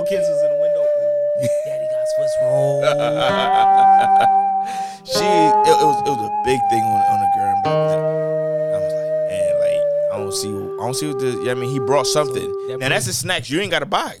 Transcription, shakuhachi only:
0, 0, Header, 1, 2, 480
1, 0, Start_track
1, 0, Tempo, 500000
1, 12495, End_track
2, 0, Start_track
2, 0, Title_t, "Shakuhachi"
2, 0, Program_c, 0, 77
2, 0, Note_on_c, 0, 74, 67
2, 1537, Note_on_c, 0, 75, 73
2, 1552, Note_off_c, 0, 74, 0
2, 2497, Note_off_c, 0, 75, 0
2, 2497, Note_on_c, 0, 74, 73
2, 3185, Note_on_c, 0, 79, 79
2, 3200, Note_off_c, 0, 74, 0
2, 4634, Note_off_c, 0, 79, 0
2, 4880, Note_on_c, 0, 72, 47
2, 4981, Note_on_c, 0, 80, 69
2, 4995, Note_off_c, 0, 72, 0
2, 6194, Note_off_c, 0, 80, 0
2, 6194, Note_on_c, 0, 80, 61
2, 6319, Note_off_c, 0, 80, 0
2, 6319, Note_on_c, 0, 79, 61
2, 7375, Note_off_c, 0, 79, 0
2, 7391, Note_on_c, 0, 75, 69
2, 8914, Note_off_c, 0, 75, 0
2, 8914, Note_on_c, 0, 75, 73
2, 9030, Note_off_c, 0, 75, 0
2, 9030, Note_on_c, 0, 74, 73
2, 9766, Note_on_c, 0, 67, 56
2, 9781, Note_off_c, 0, 74, 0
2, 12495, Note_off_c, 0, 67, 0
2, 12495, End_track
0, 0, End_of_file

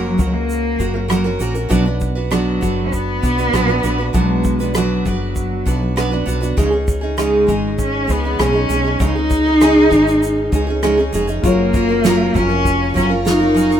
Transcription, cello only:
0, 0, Header, 1, 2, 480
1, 0, Start_track
1, 0, Key_signature, 6, "major"
1, 0, Tempo, 607287
1, 1353, Time_signature, 4, 2, 24, 8
1, 10905, End_track
2, 0, Start_track
2, 0, Title_t, "Cello"
2, 0, Program_c, 0, 42
2, 0, Note_on_c, 0, 54, 83
2, 263, Note_on_c, 0, 58, 88
2, 275, Note_off_c, 0, 54, 0
2, 988, Note_off_c, 0, 58, 0
2, 1836, Note_on_c, 0, 54, 88
2, 2270, Note_on_c, 0, 61, 76
2, 2281, Note_off_c, 0, 54, 0
2, 2312, Note_on_c, 0, 59, 102
2, 2324, Note_off_c, 0, 61, 0
2, 3264, Note_off_c, 0, 59, 0
2, 3269, Note_on_c, 0, 56, 94
2, 3743, Note_on_c, 0, 54, 84
2, 3755, Note_off_c, 0, 56, 0
2, 4098, Note_off_c, 0, 54, 0
2, 4103, Note_on_c, 0, 54, 77
2, 4799, Note_off_c, 0, 54, 0
2, 5694, Note_on_c, 0, 56, 88
2, 6135, Note_off_c, 0, 56, 0
2, 6166, Note_on_c, 0, 61, 91
2, 6411, Note_on_c, 0, 59, 91
2, 6423, Note_off_c, 0, 61, 0
2, 6649, Note_on_c, 0, 61, 95
2, 6661, Note_off_c, 0, 59, 0
2, 7132, Note_on_c, 0, 63, 115
2, 7144, Note_off_c, 0, 61, 0
2, 8565, Note_off_c, 0, 63, 0
2, 9043, Note_on_c, 0, 58, 98
2, 9768, Note_on_c, 0, 61, 106
2, 9780, Note_off_c, 0, 58, 0
2, 10241, Note_off_c, 0, 61, 0
2, 10245, Note_on_c, 0, 61, 94
2, 10351, Note_off_c, 0, 61, 0
2, 10495, Note_on_c, 0, 63, 102
2, 10905, Note_off_c, 0, 63, 0
2, 10905, End_track
0, 0, End_of_file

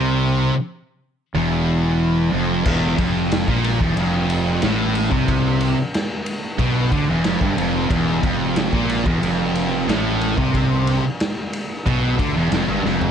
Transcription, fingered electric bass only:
0, 0, Header, 1, 2, 480
1, 0, Start_track
1, 0, Tempo, 656455
1, 34, Time_signature, 4, 2, 24, 8
1, 9585, End_track
2, 0, Start_track
2, 0, Title_t, "Fingered electric bass"
2, 0, Program_c, 0, 33
2, 0, Note_on_c, 0, 36, 102
2, 364, Note_off_c, 0, 36, 0
2, 987, Note_on_c, 0, 28, 97
2, 1676, Note_off_c, 0, 28, 0
2, 1704, Note_on_c, 0, 29, 89
2, 1927, Note_off_c, 0, 29, 0
2, 1945, Note_on_c, 0, 28, 98
2, 2168, Note_off_c, 0, 28, 0
2, 2184, Note_on_c, 0, 29, 88
2, 2518, Note_off_c, 0, 29, 0
2, 2544, Note_on_c, 0, 34, 86
2, 2766, Note_off_c, 0, 34, 0
2, 2784, Note_on_c, 0, 28, 92
2, 2894, Note_off_c, 0, 28, 0
2, 2904, Note_on_c, 0, 29, 91
2, 3353, Note_off_c, 0, 29, 0
2, 3389, Note_on_c, 0, 33, 106
2, 3719, Note_off_c, 0, 33, 0
2, 3743, Note_on_c, 0, 36, 99
2, 4192, Note_off_c, 0, 36, 0
2, 4819, Note_on_c, 0, 35, 103
2, 5042, Note_off_c, 0, 35, 0
2, 5057, Note_on_c, 0, 38, 89
2, 5170, Note_off_c, 0, 38, 0
2, 5190, Note_on_c, 0, 28, 105
2, 5297, Note_off_c, 0, 28, 0
2, 5305, Note_on_c, 0, 29, 98
2, 5415, Note_off_c, 0, 29, 0
2, 5422, Note_on_c, 0, 31, 96
2, 5533, Note_off_c, 0, 31, 0
2, 5545, Note_on_c, 0, 29, 91
2, 5766, Note_off_c, 0, 29, 0
2, 5780, Note_on_c, 0, 28, 109
2, 6004, Note_off_c, 0, 28, 0
2, 6020, Note_on_c, 0, 29, 88
2, 6356, Note_off_c, 0, 29, 0
2, 6382, Note_on_c, 0, 34, 97
2, 6605, Note_off_c, 0, 34, 0
2, 6626, Note_on_c, 0, 28, 93
2, 6736, Note_off_c, 0, 28, 0
2, 6741, Note_on_c, 0, 29, 91
2, 7193, Note_off_c, 0, 29, 0
2, 7227, Note_on_c, 0, 33, 100
2, 7561, Note_off_c, 0, 33, 0
2, 7589, Note_on_c, 0, 36, 106
2, 8039, Note_off_c, 0, 36, 0
2, 8677, Note_on_c, 0, 35, 89
2, 8897, Note_off_c, 0, 35, 0
2, 8912, Note_on_c, 0, 38, 87
2, 9023, Note_off_c, 0, 38, 0
2, 9037, Note_on_c, 0, 28, 111
2, 9146, Note_off_c, 0, 28, 0
2, 9157, Note_on_c, 0, 29, 99
2, 9266, Note_off_c, 0, 29, 0
2, 9275, Note_on_c, 0, 31, 96
2, 9386, Note_off_c, 0, 31, 0
2, 9394, Note_on_c, 0, 29, 91
2, 9585, Note_off_c, 0, 29, 0
2, 9585, End_track
0, 0, End_of_file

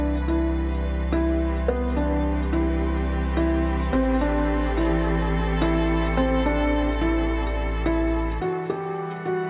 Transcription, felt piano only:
0, 0, Header, 1, 2, 480
1, 0, Start_track
1, 0, Tempo, 560748
1, 1447, Time_signature, 4, 2, 24, 8
1, 8129, End_track
2, 0, Start_track
2, 0, Title_t, "Felt piano"
2, 0, Program_c, 0, 0
2, 0, Note_on_c, 0, 62, 70
2, 112, Note_off_c, 0, 62, 0
2, 240, Note_on_c, 0, 64, 69
2, 589, Note_off_c, 0, 64, 0
2, 962, Note_on_c, 0, 64, 82
2, 1310, Note_off_c, 0, 64, 0
2, 1441, Note_on_c, 0, 59, 79
2, 1616, Note_off_c, 0, 59, 0
2, 1682, Note_on_c, 0, 62, 73
2, 2030, Note_off_c, 0, 62, 0
2, 2163, Note_on_c, 0, 64, 70
2, 2511, Note_off_c, 0, 64, 0
2, 2883, Note_on_c, 0, 64, 85
2, 3231, Note_off_c, 0, 64, 0
2, 3363, Note_on_c, 0, 60, 87
2, 3538, Note_off_c, 0, 60, 0
2, 3604, Note_on_c, 0, 62, 73
2, 3951, Note_off_c, 0, 62, 0
2, 4086, Note_on_c, 0, 64, 68
2, 4433, Note_off_c, 0, 64, 0
2, 4807, Note_on_c, 0, 64, 85
2, 5153, Note_off_c, 0, 64, 0
2, 5285, Note_on_c, 0, 60, 89
2, 5459, Note_off_c, 0, 60, 0
2, 5528, Note_on_c, 0, 62, 74
2, 5874, Note_off_c, 0, 62, 0
2, 6004, Note_on_c, 0, 64, 72
2, 6351, Note_off_c, 0, 64, 0
2, 6726, Note_on_c, 0, 64, 89
2, 7073, Note_off_c, 0, 64, 0
2, 7203, Note_on_c, 0, 66, 70
2, 7378, Note_off_c, 0, 66, 0
2, 7444, Note_on_c, 0, 67, 59
2, 7791, Note_off_c, 0, 67, 0
2, 7922, Note_on_c, 0, 66, 59
2, 8129, Note_off_c, 0, 66, 0
2, 8129, End_track
0, 0, End_of_file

